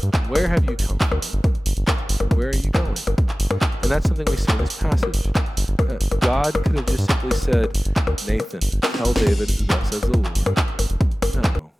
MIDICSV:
0, 0, Header, 1, 4, 480
1, 0, Start_track
1, 0, Tempo, 434783
1, 631, Time_signature, 4, 2, 24, 8
1, 12798, End_track
2, 0, Start_track
2, 0, Title_t, "Analog synth bass"
2, 0, Program_c, 0, 38
2, 31, Note_on_c, 0, 43, 82
2, 111, Note_off_c, 0, 43, 0
2, 391, Note_on_c, 0, 31, 97
2, 471, Note_off_c, 0, 31, 0
2, 511, Note_on_c, 0, 29, 86
2, 591, Note_off_c, 0, 29, 0
2, 871, Note_on_c, 0, 31, 93
2, 951, Note_off_c, 0, 31, 0
2, 992, Note_on_c, 0, 31, 80
2, 1071, Note_off_c, 0, 31, 0
2, 1231, Note_on_c, 0, 38, 73
2, 1311, Note_off_c, 0, 38, 0
2, 1471, Note_on_c, 0, 31, 82
2, 1551, Note_off_c, 0, 31, 0
2, 1831, Note_on_c, 0, 31, 96
2, 1911, Note_off_c, 0, 31, 0
2, 1951, Note_on_c, 0, 31, 79
2, 2031, Note_off_c, 0, 31, 0
2, 2311, Note_on_c, 0, 31, 94
2, 2391, Note_off_c, 0, 31, 0
2, 2431, Note_on_c, 0, 31, 82
2, 2511, Note_off_c, 0, 31, 0
2, 2791, Note_on_c, 0, 31, 96
2, 2871, Note_off_c, 0, 31, 0
2, 2911, Note_on_c, 0, 31, 84
2, 2991, Note_off_c, 0, 31, 0
2, 3151, Note_on_c, 0, 31, 75
2, 3231, Note_off_c, 0, 31, 0
2, 3391, Note_on_c, 0, 31, 83
2, 3471, Note_off_c, 0, 31, 0
2, 3751, Note_on_c, 0, 31, 96
2, 3831, Note_off_c, 0, 31, 0
2, 3871, Note_on_c, 0, 43, 80
2, 3951, Note_off_c, 0, 43, 0
2, 4231, Note_on_c, 0, 31, 98
2, 4311, Note_off_c, 0, 31, 0
2, 4351, Note_on_c, 0, 29, 84
2, 4431, Note_off_c, 0, 29, 0
2, 4711, Note_on_c, 0, 31, 94
2, 4791, Note_off_c, 0, 31, 0
2, 4831, Note_on_c, 0, 31, 81
2, 4911, Note_off_c, 0, 31, 0
2, 5071, Note_on_c, 0, 38, 74
2, 5151, Note_off_c, 0, 38, 0
2, 5311, Note_on_c, 0, 31, 80
2, 5391, Note_off_c, 0, 31, 0
2, 5671, Note_on_c, 0, 31, 95
2, 5751, Note_off_c, 0, 31, 0
2, 5791, Note_on_c, 0, 31, 85
2, 5871, Note_off_c, 0, 31, 0
2, 6151, Note_on_c, 0, 31, 95
2, 6231, Note_off_c, 0, 31, 0
2, 6271, Note_on_c, 0, 31, 83
2, 6351, Note_off_c, 0, 31, 0
2, 6631, Note_on_c, 0, 31, 91
2, 6711, Note_off_c, 0, 31, 0
2, 6751, Note_on_c, 0, 31, 82
2, 6831, Note_off_c, 0, 31, 0
2, 6991, Note_on_c, 0, 31, 72
2, 7071, Note_off_c, 0, 31, 0
2, 7231, Note_on_c, 0, 31, 87
2, 7311, Note_off_c, 0, 31, 0
2, 7591, Note_on_c, 0, 31, 98
2, 7671, Note_off_c, 0, 31, 0
2, 7711, Note_on_c, 0, 43, 82
2, 7791, Note_off_c, 0, 43, 0
2, 8070, Note_on_c, 0, 31, 95
2, 8151, Note_off_c, 0, 31, 0
2, 8191, Note_on_c, 0, 29, 83
2, 8271, Note_off_c, 0, 29, 0
2, 8550, Note_on_c, 0, 31, 94
2, 8631, Note_off_c, 0, 31, 0
2, 8671, Note_on_c, 0, 31, 84
2, 8751, Note_off_c, 0, 31, 0
2, 8911, Note_on_c, 0, 38, 70
2, 8991, Note_off_c, 0, 38, 0
2, 9151, Note_on_c, 0, 31, 84
2, 9231, Note_off_c, 0, 31, 0
2, 9511, Note_on_c, 0, 31, 97
2, 9591, Note_off_c, 0, 31, 0
2, 9631, Note_on_c, 0, 31, 80
2, 9711, Note_off_c, 0, 31, 0
2, 9991, Note_on_c, 0, 31, 96
2, 10071, Note_off_c, 0, 31, 0
2, 10111, Note_on_c, 0, 31, 84
2, 10191, Note_off_c, 0, 31, 0
2, 10471, Note_on_c, 0, 31, 96
2, 10551, Note_off_c, 0, 31, 0
2, 10591, Note_on_c, 0, 31, 81
2, 10671, Note_off_c, 0, 31, 0
2, 10831, Note_on_c, 0, 31, 72
2, 10911, Note_off_c, 0, 31, 0
2, 11071, Note_on_c, 0, 31, 83
2, 11151, Note_off_c, 0, 31, 0
2, 11431, Note_on_c, 0, 31, 97
2, 11511, Note_off_c, 0, 31, 0
2, 11551, Note_on_c, 0, 43, 84
2, 11631, Note_off_c, 0, 43, 0
2, 11911, Note_on_c, 0, 31, 96
2, 11991, Note_off_c, 0, 31, 0
2, 12031, Note_on_c, 0, 29, 84
2, 12111, Note_off_c, 0, 29, 0
2, 12391, Note_on_c, 0, 31, 92
2, 12471, Note_off_c, 0, 31, 0
2, 12511, Note_on_c, 0, 31, 83
2, 12591, Note_off_c, 0, 31, 0
2, 12751, Note_on_c, 0, 38, 73
2, 12798, Note_off_c, 0, 38, 0
2, 12798, End_track
3, 0, Start_track
3, 0, Title_t, "Percussion blips"
3, 391, Note_on_c, 9, 60, 75
3, 501, Note_off_c, 9, 60, 0
3, 751, Note_on_c, 9, 60, 40
3, 861, Note_off_c, 9, 60, 0
3, 1231, Note_on_c, 9, 60, 81
3, 1342, Note_off_c, 9, 60, 0
3, 1591, Note_on_c, 9, 60, 37
3, 1701, Note_off_c, 9, 60, 0
3, 2071, Note_on_c, 9, 60, 87
3, 2181, Note_off_c, 9, 60, 0
3, 2431, Note_on_c, 9, 60, 40
3, 2541, Note_off_c, 9, 60, 0
3, 2551, Note_on_c, 9, 60, 41
3, 2661, Note_off_c, 9, 60, 0
3, 3031, Note_on_c, 9, 60, 82
3, 3141, Note_off_c, 9, 60, 0
3, 3391, Note_on_c, 9, 60, 39
3, 3501, Note_off_c, 9, 60, 0
3, 3871, Note_on_c, 9, 60, 82
3, 3981, Note_off_c, 9, 60, 0
3, 4231, Note_on_c, 9, 60, 42
3, 4341, Note_off_c, 9, 60, 0
3, 4711, Note_on_c, 9, 60, 85
3, 4821, Note_off_c, 9, 60, 0
3, 5071, Note_on_c, 9, 60, 40
3, 5181, Note_off_c, 9, 60, 0
3, 5551, Note_on_c, 9, 60, 88
3, 5661, Note_off_c, 9, 60, 0
3, 5911, Note_on_c, 9, 60, 44
3, 6021, Note_off_c, 9, 60, 0
3, 6391, Note_on_c, 9, 60, 79
3, 6501, Note_off_c, 9, 60, 0
3, 6751, Note_on_c, 9, 60, 41
3, 6861, Note_off_c, 9, 60, 0
3, 7231, Note_on_c, 9, 60, 80
3, 7341, Note_off_c, 9, 60, 0
3, 7591, Note_on_c, 9, 60, 42
3, 7701, Note_off_c, 9, 60, 0
3, 8071, Note_on_c, 9, 60, 80
3, 8181, Note_off_c, 9, 60, 0
3, 8431, Note_on_c, 9, 60, 39
3, 8541, Note_off_c, 9, 60, 0
3, 8910, Note_on_c, 9, 60, 78
3, 9021, Note_off_c, 9, 60, 0
3, 9271, Note_on_c, 9, 60, 37
3, 9381, Note_off_c, 9, 60, 0
3, 9751, Note_on_c, 9, 60, 82
3, 9861, Note_off_c, 9, 60, 0
3, 10111, Note_on_c, 9, 60, 38
3, 10221, Note_off_c, 9, 60, 0
3, 10231, Note_on_c, 9, 60, 38
3, 10341, Note_off_c, 9, 60, 0
3, 10711, Note_on_c, 9, 60, 76
3, 10821, Note_off_c, 9, 60, 0
3, 11071, Note_on_c, 9, 60, 37
3, 11181, Note_off_c, 9, 60, 0
3, 11551, Note_on_c, 9, 60, 76
3, 11661, Note_off_c, 9, 60, 0
3, 11911, Note_on_c, 9, 60, 38
3, 12021, Note_off_c, 9, 60, 0
3, 12391, Note_on_c, 9, 60, 77
3, 12501, Note_off_c, 9, 60, 0
3, 12751, Note_on_c, 9, 60, 36
3, 12798, Note_off_c, 9, 60, 0
3, 12798, End_track
4, 0, Start_track
4, 0, Title_t, "Drums"
4, 31, Note_on_c, 9, 42, 53
4, 141, Note_off_c, 9, 42, 0
4, 151, Note_on_c, 9, 36, 126
4, 151, Note_on_c, 9, 39, 127
4, 151, Note_on_c, 9, 42, 53
4, 261, Note_off_c, 9, 36, 0
4, 261, Note_off_c, 9, 39, 0
4, 261, Note_off_c, 9, 42, 0
4, 271, Note_on_c, 9, 42, 25
4, 381, Note_off_c, 9, 42, 0
4, 391, Note_on_c, 9, 46, 97
4, 501, Note_off_c, 9, 46, 0
4, 631, Note_on_c, 9, 36, 127
4, 631, Note_on_c, 9, 42, 50
4, 741, Note_off_c, 9, 36, 0
4, 741, Note_off_c, 9, 42, 0
4, 751, Note_on_c, 9, 42, 24
4, 861, Note_off_c, 9, 42, 0
4, 871, Note_on_c, 9, 46, 112
4, 981, Note_off_c, 9, 46, 0
4, 991, Note_on_c, 9, 42, 49
4, 1101, Note_off_c, 9, 42, 0
4, 1111, Note_on_c, 9, 36, 121
4, 1111, Note_on_c, 9, 39, 117
4, 1111, Note_on_c, 9, 42, 51
4, 1221, Note_off_c, 9, 36, 0
4, 1221, Note_off_c, 9, 39, 0
4, 1221, Note_off_c, 9, 42, 0
4, 1231, Note_on_c, 9, 42, 24
4, 1342, Note_off_c, 9, 42, 0
4, 1351, Note_on_c, 9, 46, 100
4, 1462, Note_off_c, 9, 46, 0
4, 1471, Note_on_c, 9, 42, 48
4, 1582, Note_off_c, 9, 42, 0
4, 1591, Note_on_c, 9, 36, 122
4, 1591, Note_on_c, 9, 42, 47
4, 1701, Note_off_c, 9, 36, 0
4, 1701, Note_off_c, 9, 42, 0
4, 1711, Note_on_c, 9, 42, 27
4, 1821, Note_off_c, 9, 42, 0
4, 1831, Note_on_c, 9, 46, 116
4, 1941, Note_off_c, 9, 46, 0
4, 1951, Note_on_c, 9, 42, 49
4, 2061, Note_off_c, 9, 42, 0
4, 2071, Note_on_c, 9, 36, 122
4, 2071, Note_on_c, 9, 39, 121
4, 2071, Note_on_c, 9, 42, 50
4, 2181, Note_off_c, 9, 36, 0
4, 2181, Note_off_c, 9, 39, 0
4, 2181, Note_off_c, 9, 42, 0
4, 2191, Note_on_c, 9, 42, 24
4, 2301, Note_off_c, 9, 42, 0
4, 2311, Note_on_c, 9, 46, 96
4, 2421, Note_off_c, 9, 46, 0
4, 2431, Note_on_c, 9, 42, 50
4, 2541, Note_off_c, 9, 42, 0
4, 2551, Note_on_c, 9, 36, 122
4, 2551, Note_on_c, 9, 42, 50
4, 2661, Note_off_c, 9, 36, 0
4, 2661, Note_off_c, 9, 42, 0
4, 2671, Note_on_c, 9, 42, 24
4, 2781, Note_off_c, 9, 42, 0
4, 2791, Note_on_c, 9, 46, 104
4, 2901, Note_off_c, 9, 46, 0
4, 2911, Note_on_c, 9, 42, 50
4, 3021, Note_off_c, 9, 42, 0
4, 3031, Note_on_c, 9, 36, 122
4, 3031, Note_on_c, 9, 39, 110
4, 3031, Note_on_c, 9, 42, 51
4, 3141, Note_off_c, 9, 36, 0
4, 3141, Note_off_c, 9, 39, 0
4, 3141, Note_off_c, 9, 42, 0
4, 3151, Note_on_c, 9, 42, 24
4, 3261, Note_off_c, 9, 42, 0
4, 3271, Note_on_c, 9, 46, 94
4, 3381, Note_off_c, 9, 46, 0
4, 3391, Note_on_c, 9, 42, 50
4, 3501, Note_off_c, 9, 42, 0
4, 3511, Note_on_c, 9, 36, 114
4, 3511, Note_on_c, 9, 42, 47
4, 3621, Note_off_c, 9, 36, 0
4, 3621, Note_off_c, 9, 42, 0
4, 3631, Note_on_c, 9, 39, 36
4, 3631, Note_on_c, 9, 42, 27
4, 3741, Note_off_c, 9, 39, 0
4, 3741, Note_off_c, 9, 42, 0
4, 3751, Note_on_c, 9, 46, 113
4, 3861, Note_off_c, 9, 46, 0
4, 3871, Note_on_c, 9, 42, 52
4, 3981, Note_off_c, 9, 42, 0
4, 3991, Note_on_c, 9, 36, 124
4, 3991, Note_on_c, 9, 39, 117
4, 3991, Note_on_c, 9, 42, 51
4, 4101, Note_off_c, 9, 36, 0
4, 4101, Note_off_c, 9, 39, 0
4, 4101, Note_off_c, 9, 42, 0
4, 4111, Note_on_c, 9, 42, 25
4, 4221, Note_off_c, 9, 42, 0
4, 4231, Note_on_c, 9, 46, 91
4, 4341, Note_off_c, 9, 46, 0
4, 4351, Note_on_c, 9, 42, 49
4, 4461, Note_off_c, 9, 42, 0
4, 4471, Note_on_c, 9, 36, 116
4, 4471, Note_on_c, 9, 42, 53
4, 4581, Note_off_c, 9, 36, 0
4, 4581, Note_off_c, 9, 42, 0
4, 4591, Note_on_c, 9, 42, 26
4, 4701, Note_off_c, 9, 42, 0
4, 4711, Note_on_c, 9, 46, 103
4, 4821, Note_off_c, 9, 46, 0
4, 4831, Note_on_c, 9, 42, 51
4, 4941, Note_off_c, 9, 42, 0
4, 4951, Note_on_c, 9, 36, 117
4, 4951, Note_on_c, 9, 39, 112
4, 4951, Note_on_c, 9, 42, 52
4, 5061, Note_off_c, 9, 36, 0
4, 5061, Note_off_c, 9, 39, 0
4, 5061, Note_off_c, 9, 42, 0
4, 5071, Note_on_c, 9, 42, 26
4, 5181, Note_off_c, 9, 42, 0
4, 5190, Note_on_c, 9, 46, 90
4, 5301, Note_off_c, 9, 46, 0
4, 5311, Note_on_c, 9, 42, 51
4, 5421, Note_off_c, 9, 42, 0
4, 5431, Note_on_c, 9, 36, 111
4, 5431, Note_on_c, 9, 42, 49
4, 5541, Note_off_c, 9, 36, 0
4, 5541, Note_off_c, 9, 42, 0
4, 5551, Note_on_c, 9, 42, 28
4, 5661, Note_off_c, 9, 42, 0
4, 5671, Note_on_c, 9, 46, 104
4, 5781, Note_off_c, 9, 46, 0
4, 5791, Note_on_c, 9, 42, 53
4, 5901, Note_off_c, 9, 42, 0
4, 5911, Note_on_c, 9, 36, 116
4, 5911, Note_on_c, 9, 39, 121
4, 5911, Note_on_c, 9, 42, 56
4, 6021, Note_off_c, 9, 36, 0
4, 6021, Note_off_c, 9, 39, 0
4, 6021, Note_off_c, 9, 42, 0
4, 6031, Note_on_c, 9, 42, 25
4, 6141, Note_off_c, 9, 42, 0
4, 6151, Note_on_c, 9, 46, 90
4, 6261, Note_off_c, 9, 46, 0
4, 6271, Note_on_c, 9, 42, 51
4, 6381, Note_off_c, 9, 42, 0
4, 6391, Note_on_c, 9, 36, 113
4, 6391, Note_on_c, 9, 42, 55
4, 6501, Note_off_c, 9, 36, 0
4, 6501, Note_off_c, 9, 42, 0
4, 6511, Note_on_c, 9, 42, 26
4, 6621, Note_off_c, 9, 42, 0
4, 6631, Note_on_c, 9, 46, 99
4, 6741, Note_off_c, 9, 46, 0
4, 6751, Note_on_c, 9, 42, 55
4, 6861, Note_off_c, 9, 42, 0
4, 6871, Note_on_c, 9, 36, 115
4, 6871, Note_on_c, 9, 39, 116
4, 6871, Note_on_c, 9, 42, 55
4, 6981, Note_off_c, 9, 36, 0
4, 6981, Note_off_c, 9, 39, 0
4, 6981, Note_off_c, 9, 42, 0
4, 6991, Note_on_c, 9, 42, 27
4, 7101, Note_off_c, 9, 42, 0
4, 7111, Note_on_c, 9, 46, 87
4, 7221, Note_off_c, 9, 46, 0
4, 7351, Note_on_c, 9, 36, 113
4, 7351, Note_on_c, 9, 42, 50
4, 7461, Note_off_c, 9, 36, 0
4, 7461, Note_off_c, 9, 42, 0
4, 7471, Note_on_c, 9, 39, 39
4, 7471, Note_on_c, 9, 42, 28
4, 7581, Note_off_c, 9, 39, 0
4, 7581, Note_off_c, 9, 42, 0
4, 7591, Note_on_c, 9, 46, 107
4, 7701, Note_off_c, 9, 46, 0
4, 7711, Note_on_c, 9, 42, 55
4, 7821, Note_off_c, 9, 42, 0
4, 7831, Note_on_c, 9, 36, 117
4, 7831, Note_on_c, 9, 39, 120
4, 7831, Note_on_c, 9, 42, 56
4, 7941, Note_off_c, 9, 36, 0
4, 7941, Note_off_c, 9, 39, 0
4, 7941, Note_off_c, 9, 42, 0
4, 7951, Note_on_c, 9, 42, 27
4, 8061, Note_off_c, 9, 42, 0
4, 8071, Note_on_c, 9, 46, 83
4, 8181, Note_off_c, 9, 46, 0
4, 8191, Note_on_c, 9, 42, 55
4, 8301, Note_off_c, 9, 42, 0
4, 8311, Note_on_c, 9, 36, 116
4, 8311, Note_on_c, 9, 42, 54
4, 8421, Note_off_c, 9, 36, 0
4, 8421, Note_off_c, 9, 42, 0
4, 8431, Note_on_c, 9, 42, 27
4, 8541, Note_off_c, 9, 42, 0
4, 8551, Note_on_c, 9, 46, 104
4, 8661, Note_off_c, 9, 46, 0
4, 8671, Note_on_c, 9, 42, 58
4, 8781, Note_off_c, 9, 42, 0
4, 8791, Note_on_c, 9, 36, 114
4, 8791, Note_on_c, 9, 39, 120
4, 8791, Note_on_c, 9, 42, 55
4, 8901, Note_off_c, 9, 36, 0
4, 8901, Note_off_c, 9, 39, 0
4, 8901, Note_off_c, 9, 42, 0
4, 8910, Note_on_c, 9, 42, 26
4, 9021, Note_off_c, 9, 42, 0
4, 9030, Note_on_c, 9, 46, 90
4, 9141, Note_off_c, 9, 46, 0
4, 9271, Note_on_c, 9, 42, 51
4, 9381, Note_off_c, 9, 42, 0
4, 9391, Note_on_c, 9, 42, 29
4, 9501, Note_off_c, 9, 42, 0
4, 9511, Note_on_c, 9, 46, 107
4, 9621, Note_off_c, 9, 46, 0
4, 9631, Note_on_c, 9, 42, 56
4, 9741, Note_off_c, 9, 42, 0
4, 9751, Note_on_c, 9, 38, 63
4, 9751, Note_on_c, 9, 39, 125
4, 9751, Note_on_c, 9, 42, 58
4, 9861, Note_off_c, 9, 38, 0
4, 9861, Note_off_c, 9, 39, 0
4, 9861, Note_off_c, 9, 42, 0
4, 9871, Note_on_c, 9, 38, 61
4, 9871, Note_on_c, 9, 42, 28
4, 9981, Note_off_c, 9, 38, 0
4, 9981, Note_off_c, 9, 42, 0
4, 9991, Note_on_c, 9, 46, 85
4, 10101, Note_off_c, 9, 46, 0
4, 10111, Note_on_c, 9, 38, 80
4, 10111, Note_on_c, 9, 42, 55
4, 10221, Note_off_c, 9, 38, 0
4, 10221, Note_off_c, 9, 42, 0
4, 10231, Note_on_c, 9, 36, 118
4, 10231, Note_on_c, 9, 42, 56
4, 10231, Note_on_c, 9, 49, 75
4, 10341, Note_off_c, 9, 36, 0
4, 10341, Note_off_c, 9, 42, 0
4, 10341, Note_off_c, 9, 49, 0
4, 10351, Note_on_c, 9, 42, 28
4, 10461, Note_off_c, 9, 42, 0
4, 10471, Note_on_c, 9, 46, 107
4, 10581, Note_off_c, 9, 46, 0
4, 10591, Note_on_c, 9, 42, 54
4, 10701, Note_off_c, 9, 42, 0
4, 10711, Note_on_c, 9, 36, 115
4, 10711, Note_on_c, 9, 39, 127
4, 10711, Note_on_c, 9, 42, 56
4, 10821, Note_off_c, 9, 36, 0
4, 10821, Note_off_c, 9, 39, 0
4, 10821, Note_off_c, 9, 42, 0
4, 10831, Note_on_c, 9, 42, 26
4, 10941, Note_off_c, 9, 42, 0
4, 10951, Note_on_c, 9, 46, 93
4, 11061, Note_off_c, 9, 46, 0
4, 11071, Note_on_c, 9, 42, 55
4, 11181, Note_off_c, 9, 42, 0
4, 11191, Note_on_c, 9, 36, 117
4, 11191, Note_on_c, 9, 42, 52
4, 11301, Note_off_c, 9, 36, 0
4, 11301, Note_off_c, 9, 42, 0
4, 11311, Note_on_c, 9, 39, 39
4, 11311, Note_on_c, 9, 42, 28
4, 11421, Note_off_c, 9, 39, 0
4, 11421, Note_off_c, 9, 42, 0
4, 11431, Note_on_c, 9, 46, 106
4, 11541, Note_off_c, 9, 46, 0
4, 11551, Note_on_c, 9, 42, 56
4, 11661, Note_off_c, 9, 42, 0
4, 11671, Note_on_c, 9, 36, 125
4, 11671, Note_on_c, 9, 39, 127
4, 11671, Note_on_c, 9, 42, 57
4, 11781, Note_off_c, 9, 36, 0
4, 11781, Note_off_c, 9, 39, 0
4, 11781, Note_off_c, 9, 42, 0
4, 11791, Note_on_c, 9, 42, 27
4, 11901, Note_off_c, 9, 42, 0
4, 11911, Note_on_c, 9, 46, 90
4, 12021, Note_off_c, 9, 46, 0
4, 12030, Note_on_c, 9, 42, 56
4, 12141, Note_off_c, 9, 42, 0
4, 12151, Note_on_c, 9, 36, 127
4, 12151, Note_on_c, 9, 42, 55
4, 12261, Note_off_c, 9, 36, 0
4, 12261, Note_off_c, 9, 42, 0
4, 12271, Note_on_c, 9, 42, 27
4, 12381, Note_off_c, 9, 42, 0
4, 12391, Note_on_c, 9, 46, 113
4, 12501, Note_off_c, 9, 46, 0
4, 12511, Note_on_c, 9, 42, 55
4, 12621, Note_off_c, 9, 42, 0
4, 12631, Note_on_c, 9, 36, 122
4, 12631, Note_on_c, 9, 39, 126
4, 12631, Note_on_c, 9, 42, 56
4, 12741, Note_off_c, 9, 36, 0
4, 12741, Note_off_c, 9, 39, 0
4, 12741, Note_off_c, 9, 42, 0
4, 12751, Note_on_c, 9, 42, 26
4, 12798, Note_off_c, 9, 42, 0
4, 12798, End_track
0, 0, End_of_file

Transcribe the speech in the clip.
where have you come from and where are you going? And that's something we see in this passage. Uh, God could have just simply said, Nathan, tell David, thus says the Lord. No,